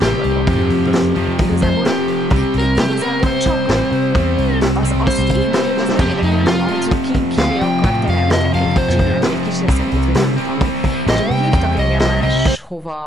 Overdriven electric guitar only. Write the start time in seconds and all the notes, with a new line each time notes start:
0.00 C3 G3
0.04 C4
0.47 F2 C3
0.51 F3
1.15 C3 F3
1.20 F2
1.84 F2 C3 F3
2.30 C3 G3
2.34 C4
2.99 C3 G3 C4
3.68 C3 G3
3.72 C4
4.14 C3 G3 C4
4.83 G3 C4
4.87 C3
5.51 C3 G3 C4
5.97 F2 C3
6.01 F3
6.67 F2 C3 F3
7.36 F2 C3 F3
7.82 F2 C3 F3
8.52 F2 C3 F3
9.21 F2 C3 F3
9.67 C3 G3 C4
10.36 C3 G3 C4
11.06 C3 G3 C4
11.51 C3 G3
11.55 C4
12.21 C3 G3 C4